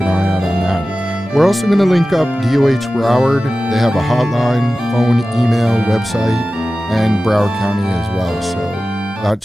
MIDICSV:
0, 0, Header, 1, 5, 480
1, 0, Start_track
1, 0, Key_signature, -1, "minor"
1, 0, Tempo, 873362
1, 237, Time_signature, 3, 2, 24, 8
1, 5110, End_track
2, 0, Start_track
2, 0, Title_t, "Violin"
2, 0, Program_c, 0, 40
2, 0, Note_on_c, 0, 79, 74
2, 226, Note_off_c, 0, 79, 0
2, 230, Note_on_c, 0, 77, 69
2, 468, Note_off_c, 0, 77, 0
2, 472, Note_on_c, 0, 76, 81
2, 705, Note_off_c, 0, 76, 0
2, 708, Note_on_c, 0, 74, 71
2, 1025, Note_off_c, 0, 74, 0
2, 1036, Note_on_c, 0, 79, 61
2, 1198, Note_on_c, 0, 77, 64
2, 1206, Note_off_c, 0, 79, 0
2, 1317, Note_on_c, 0, 76, 65
2, 1325, Note_off_c, 0, 77, 0
2, 1433, Note_off_c, 0, 76, 0
2, 1436, Note_on_c, 0, 74, 64
2, 1556, Note_on_c, 0, 77, 58
2, 1565, Note_off_c, 0, 74, 0
2, 1666, Note_off_c, 0, 77, 0
2, 1670, Note_on_c, 0, 76, 69
2, 1907, Note_off_c, 0, 76, 0
2, 1910, Note_on_c, 0, 79, 79
2, 2158, Note_on_c, 0, 81, 77
2, 2166, Note_off_c, 0, 79, 0
2, 2396, Note_off_c, 0, 81, 0
2, 2399, Note_on_c, 0, 77, 65
2, 2634, Note_on_c, 0, 79, 65
2, 2643, Note_off_c, 0, 77, 0
2, 2875, Note_off_c, 0, 79, 0
2, 2877, Note_on_c, 0, 77, 74
2, 3113, Note_on_c, 0, 79, 75
2, 3122, Note_off_c, 0, 77, 0
2, 3352, Note_off_c, 0, 79, 0
2, 3357, Note_on_c, 0, 81, 74
2, 3589, Note_on_c, 0, 82, 72
2, 3597, Note_off_c, 0, 81, 0
2, 3829, Note_on_c, 0, 79, 70
2, 3838, Note_off_c, 0, 82, 0
2, 4062, Note_off_c, 0, 79, 0
2, 4066, Note_on_c, 0, 81, 76
2, 4303, Note_off_c, 0, 81, 0
2, 4313, Note_on_c, 0, 79, 71
2, 4552, Note_on_c, 0, 77, 65
2, 4560, Note_off_c, 0, 79, 0
2, 4797, Note_on_c, 0, 79, 68
2, 4805, Note_off_c, 0, 77, 0
2, 5037, Note_on_c, 0, 81, 71
2, 5045, Note_off_c, 0, 79, 0
2, 5110, Note_off_c, 0, 81, 0
2, 5110, End_track
3, 0, Start_track
3, 0, Title_t, "Oboe"
3, 0, Program_c, 1, 68
3, 0, Note_on_c, 1, 64, 55
3, 79, Note_off_c, 1, 64, 0
3, 235, Note_on_c, 1, 69, 56
3, 694, Note_off_c, 1, 69, 0
3, 715, Note_on_c, 1, 67, 53
3, 1185, Note_off_c, 1, 67, 0
3, 1192, Note_on_c, 1, 65, 56
3, 1665, Note_off_c, 1, 65, 0
3, 1673, Note_on_c, 1, 69, 56
3, 2154, Note_on_c, 1, 73, 56
3, 2162, Note_off_c, 1, 69, 0
3, 2633, Note_on_c, 1, 74, 64
3, 2641, Note_off_c, 1, 73, 0
3, 3111, Note_off_c, 1, 74, 0
3, 3114, Note_on_c, 1, 70, 61
3, 3581, Note_off_c, 1, 70, 0
3, 3585, Note_on_c, 1, 67, 48
3, 3908, Note_off_c, 1, 67, 0
3, 4067, Note_on_c, 1, 64, 50
3, 4551, Note_on_c, 1, 65, 53
3, 4559, Note_off_c, 1, 64, 0
3, 5036, Note_on_c, 1, 62, 50
3, 5044, Note_off_c, 1, 65, 0
3, 5110, Note_off_c, 1, 62, 0
3, 5110, End_track
4, 0, Start_track
4, 0, Title_t, "Harpsichord"
4, 0, Program_c, 2, 6
4, 0, Note_on_c, 2, 61, 35
4, 0, Note_on_c, 2, 67, 35
4, 0, Note_on_c, 2, 69, 38
4, 3, Note_on_c, 2, 52, 41
4, 211, Note_off_c, 2, 61, 0
4, 216, Note_off_c, 2, 67, 0
4, 216, Note_on_c, 2, 62, 37
4, 217, Note_off_c, 2, 52, 0
4, 221, Note_off_c, 2, 69, 0
4, 223, Note_on_c, 2, 65, 36
4, 232, Note_on_c, 2, 69, 39
4, 240, Note_on_c, 2, 38, 43
4, 456, Note_off_c, 2, 38, 0
4, 475, Note_on_c, 2, 43, 39
4, 694, Note_off_c, 2, 43, 0
4, 714, Note_on_c, 2, 46, 40
4, 933, Note_off_c, 2, 46, 0
4, 955, Note_on_c, 2, 50, 42
4, 1173, Note_off_c, 2, 50, 0
4, 1196, Note_on_c, 2, 48, 41
4, 1414, Note_off_c, 2, 48, 0
4, 1433, Note_on_c, 2, 46, 42
4, 1644, Note_off_c, 2, 62, 0
4, 1647, Note_off_c, 2, 65, 0
4, 1652, Note_off_c, 2, 69, 0
4, 1652, Note_on_c, 2, 61, 36
4, 1653, Note_off_c, 2, 46, 0
4, 1661, Note_on_c, 2, 67, 42
4, 1670, Note_on_c, 2, 69, 40
4, 1677, Note_on_c, 2, 45, 45
4, 1894, Note_off_c, 2, 45, 0
4, 1913, Note_on_c, 2, 46, 40
4, 2131, Note_off_c, 2, 46, 0
4, 2155, Note_on_c, 2, 50, 41
4, 2372, Note_off_c, 2, 50, 0
4, 2394, Note_on_c, 2, 49, 44
4, 2600, Note_off_c, 2, 61, 0
4, 2605, Note_off_c, 2, 67, 0
4, 2609, Note_off_c, 2, 69, 0
4, 2612, Note_off_c, 2, 49, 0
4, 2612, Note_on_c, 2, 62, 36
4, 2620, Note_on_c, 2, 65, 39
4, 2626, Note_on_c, 2, 74, 35
4, 2638, Note_on_c, 2, 46, 37
4, 2855, Note_off_c, 2, 46, 0
4, 2877, Note_on_c, 2, 45, 41
4, 3088, Note_off_c, 2, 62, 0
4, 3092, Note_off_c, 2, 65, 0
4, 3092, Note_on_c, 2, 58, 38
4, 3093, Note_off_c, 2, 45, 0
4, 3096, Note_off_c, 2, 74, 0
4, 3101, Note_on_c, 2, 64, 36
4, 3109, Note_on_c, 2, 76, 38
4, 3119, Note_on_c, 2, 43, 44
4, 3333, Note_off_c, 2, 43, 0
4, 3334, Note_off_c, 2, 58, 0
4, 3354, Note_on_c, 2, 41, 35
4, 3569, Note_off_c, 2, 41, 0
4, 3592, Note_on_c, 2, 40, 36
4, 3809, Note_off_c, 2, 40, 0
4, 3829, Note_on_c, 2, 41, 41
4, 4042, Note_off_c, 2, 64, 0
4, 4045, Note_off_c, 2, 76, 0
4, 4047, Note_off_c, 2, 41, 0
4, 4047, Note_on_c, 2, 57, 32
4, 4054, Note_on_c, 2, 64, 36
4, 4064, Note_on_c, 2, 73, 36
4, 4072, Note_on_c, 2, 43, 38
4, 4289, Note_off_c, 2, 43, 0
4, 4310, Note_on_c, 2, 45, 38
4, 4524, Note_off_c, 2, 57, 0
4, 4528, Note_off_c, 2, 64, 0
4, 4529, Note_off_c, 2, 45, 0
4, 4531, Note_on_c, 2, 57, 38
4, 4533, Note_off_c, 2, 73, 0
4, 4538, Note_on_c, 2, 62, 36
4, 4546, Note_on_c, 2, 69, 37
4, 4555, Note_on_c, 2, 41, 39
4, 4773, Note_off_c, 2, 41, 0
4, 4775, Note_off_c, 2, 57, 0
4, 4792, Note_on_c, 2, 43, 38
4, 5013, Note_off_c, 2, 43, 0
4, 5033, Note_on_c, 2, 45, 36
4, 5110, Note_off_c, 2, 45, 0
4, 5110, Note_off_c, 2, 62, 0
4, 5110, Note_off_c, 2, 69, 0
4, 5110, End_track
5, 0, Start_track
5, 0, Title_t, "Cello"
5, 0, Program_c, 3, 42
5, 0, Note_on_c, 3, 52, 45
5, 232, Note_off_c, 3, 52, 0
5, 235, Note_on_c, 3, 38, 55
5, 478, Note_on_c, 3, 43, 56
5, 486, Note_off_c, 3, 38, 0
5, 714, Note_off_c, 3, 43, 0
5, 717, Note_on_c, 3, 46, 55
5, 951, Note_off_c, 3, 46, 0
5, 955, Note_on_c, 3, 50, 48
5, 1190, Note_off_c, 3, 50, 0
5, 1194, Note_on_c, 3, 48, 53
5, 1430, Note_off_c, 3, 48, 0
5, 1434, Note_on_c, 3, 46, 48
5, 1677, Note_on_c, 3, 45, 54
5, 1685, Note_off_c, 3, 46, 0
5, 1916, Note_on_c, 3, 46, 58
5, 1925, Note_off_c, 3, 45, 0
5, 2151, Note_off_c, 3, 46, 0
5, 2155, Note_on_c, 3, 50, 62
5, 2389, Note_off_c, 3, 50, 0
5, 2392, Note_on_c, 3, 49, 48
5, 2634, Note_on_c, 3, 46, 54
5, 2642, Note_off_c, 3, 49, 0
5, 2877, Note_on_c, 3, 45, 47
5, 2886, Note_off_c, 3, 46, 0
5, 3107, Note_off_c, 3, 45, 0
5, 3111, Note_on_c, 3, 43, 56
5, 3346, Note_off_c, 3, 43, 0
5, 3351, Note_on_c, 3, 41, 51
5, 3585, Note_off_c, 3, 41, 0
5, 3588, Note_on_c, 3, 40, 54
5, 3829, Note_on_c, 3, 41, 48
5, 3837, Note_off_c, 3, 40, 0
5, 4065, Note_off_c, 3, 41, 0
5, 4069, Note_on_c, 3, 43, 50
5, 4309, Note_on_c, 3, 45, 49
5, 4317, Note_off_c, 3, 43, 0
5, 4548, Note_off_c, 3, 45, 0
5, 4551, Note_on_c, 3, 41, 53
5, 4788, Note_off_c, 3, 41, 0
5, 4794, Note_on_c, 3, 43, 49
5, 5031, Note_off_c, 3, 43, 0
5, 5036, Note_on_c, 3, 45, 48
5, 5110, Note_off_c, 3, 45, 0
5, 5110, End_track
0, 0, End_of_file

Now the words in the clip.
an eye out on that. We're also going to link up DOH Broward. They have a hotline, phone, email, website, and Broward County as well. So that